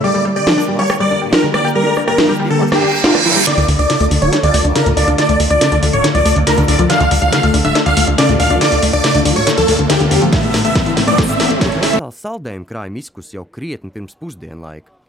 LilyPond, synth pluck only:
\new Staff \with { instrumentName = "Synth pluck" } { \clef bass \time 4/4 \key d \minor \tempo 4 = 140 g16 g16 g16 g'16 f16 d'16 g16 g16 g'16 g16 d'16 g'16 f16 d16 g'16 g'16 | g16 d'16 d'16 g'16 f16 g16 g16 d16 g16 bes16 d'16 g'16 g'16 d'16 f16 g16 | d16 d16 d16 d'16 cis16 a16 d16 d16 d'16 d16 a16 d'16 cis16 a,16 d'16 d'16 | d16 a16 a16 d'16 cis16 d16 d16 a,16 d16 f16 a16 d16 d,16 d16 d16 f16 |
d16 d16 d16 d'16 cis16 a16 d16 d16 d'16 d16 a16 d'16 cis16 a,16 d'16 d'16 | d16 a16 a16 d'16 cis16 d16 d16 a,16 d16 f16 a16 d16 d,16 d16 d16 f16 | a,16 a,16 a,16 a16 g,16 e16 a,16 a,16 a16 a,16 e16 a16 g,16 e,16 a16 a16 | }